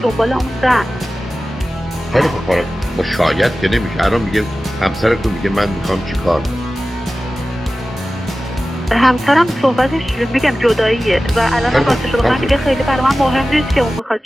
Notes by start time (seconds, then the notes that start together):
Already playing: B2
0.09 B1 F#3, closed hi-hat
0.40 B1 A3, kick, closed hi-hat
0.70 B1 B2, closed hi-hat
1.00 B1 F#3, snare, closed hi-hat
1.30 D2 B2, closed hi-hat
1.60 E1 E3, kick, closed hi-hat
1.91 E1 G#3, closed hi-hat
2.21 E1 E3, snare, closed hi-hat
2.51 E1 G#3, closed hi-hat
2.82 E1 B3, kick, closed hi-hat
3.12 B1 E3, closed hi-hat
3.43 E1 G#3, snare, closed hi-hat
3.73 A1 E3, kick, closed hi-hat
4.03 E1 E3, kick, closed hi-hat
4.34 C#2 G#3, closed hi-hat
4.63 C#2 E3, snare, closed hi-hat
4.93 E1 G#3, closed hi-hat
5.24 E1 B3, kick, closed hi-hat
5.54 E1 E3, closed hi-hat
5.84 E1 G#3, snare, closed hi-hat
6.14 C#2 E3, kick, closed hi-hat
6.45 B1 B2, kick, closed hi-hat
6.76 B1 F#3, closed hi-hat
7.06 B1 B2, snare, closed hi-hat
7.36 B1 F#3, closed hi-hat
7.66 B1 A3, kick, closed hi-hat
7.97 F#2 B2, closed hi-hat
8.27 B1 F#3, snare, closed hi-hat
8.44 snare
8.57 E2 B2, kick, closed hi-hat
8.87 B1 B2, kick, closed hi-hat
9.18 A2 F#3, closed hi-hat
9.47 A2 B2, snare, closed hi-hat
9.78 B1 F#3, closed hi-hat
10.08 B1 A3, kick, closed hi-hat
10.39 B1 B2, closed hi-hat
10.69 B1 F#3, snare, closed hi-hat
10.98 A1 B2, snare
11.14 floor tom
11.29 E1 E3, kick, crash
11.57 E1 D#4
11.88 E1 G#3, snare, open hi-hat
12.18 E1 B3, kick
12.49 E1 D#4, kick, open hi-hat
12.80 E1 B3
13.09 E1 E3, snare, open hi-hat
13.39 E1 B3
13.70 E1 E3, kick, open hi-hat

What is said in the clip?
دنبال اون زن. خیلی خوب با شاید که نمیشه. الان میگه همسرتون میگه من می‌خوام چیکار کنم؟ همسرم صحبتش میگم جداییه و الان واسه شده من دیگه خیلی برای من مهم نیست که اون می‌خواد